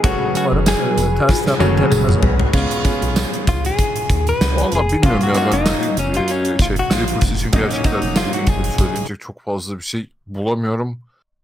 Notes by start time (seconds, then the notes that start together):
0.03 F#1 C#3 F#3 G#3 A3 C#4 F#4 G#4 B4, kick, closed hi-hat
0.35 F#4, closed hi-hat, tambourine
0.52 F#1
0.66 G#4, snare, closed hi-hat, tambourine
0.97 F1, closed hi-hat, tambourine
1.29 F4, kick, snare, tambourine
1.46 snare
1.59 F#1 C#3 F#3 G#3 A3 C#4 F#4, high tom, tambourine
1.77 high tom
1.91 F#1 G#4, mid tom, tambourine
2.09 mid tom
2.22 B1, floor tom
2.39 floor tom
2.53 C#2 G#3 B3 C#4 F4, kick, crash, tambourine
2.71 closed hi-hat
2.84 G#3 B3 C#4 F4, kick, closed hi-hat, tambourine
3.02 B1, closed hi-hat
3.16 snare, tambourine
3.33 closed hi-hat
3.47 C#2 F4, kick, closed hi-hat, tambourine
3.65 G#4, closed hi-hat
3.78 kick, closed hi-hat, tambourine
3.96 closed hi-hat
4.09 D#2, kick, closed hi-hat, tambourine
4.27 B4, closed hi-hat
4.41 C#2, snare, tambourine
4.58 closed hi-hat
4.72 F1 G#4, closed hi-hat, tambourine
4.89 closed hi-hat
5.02 F#1 F#3 A#3 C#4 F4, kick, closed hi-hat
5.21 F#4, closed hi-hat
5.34 F#3 A#3 C#4 D#4 F#4, closed hi-hat, tambourine
5.42 F4
5.52 F1 D#4, closed hi-hat
5.66 snare, tambourine
5.83 closed hi-hat
5.97 F#1 C#4, closed hi-hat, tambourine
6.14 F4, closed hi-hat
6.28 C#4, closed hi-hat, tambourine
6.45 closed hi-hat
6.59 F#1 F4, kick, closed hi-hat, tambourine
6.76 F#4, closed hi-hat
6.90 A#1 F4, snare, tambourine
7.08 closed hi-hat
7.21 F1, kick, closed hi-hat, tambourine
7.39 closed hi-hat
7.52 F#1 F#3 A#3 C#4 D#4, kick, closed hi-hat, tambourine
7.71 C#4, closed hi-hat
7.84 F#3 A#3 C#4 D#4, kick, closed hi-hat, tambourine
8.02 F1, closed hi-hat
8.16 F4, snare, tambourine
8.33 F#4, closed hi-hat
8.47 F#1 G#4, kick, closed hi-hat, tambourine
8.64 closed hi-hat
8.78 kick, closed hi-hat, tambourine
8.96 closed hi-hat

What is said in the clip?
Umarım e, ters tep tepmez onlar için. Valla bilmiyorum ya ben e, şey Clippers için gerçekten dediğin gibi söylenecek çok fazla bir şey bulamıyorum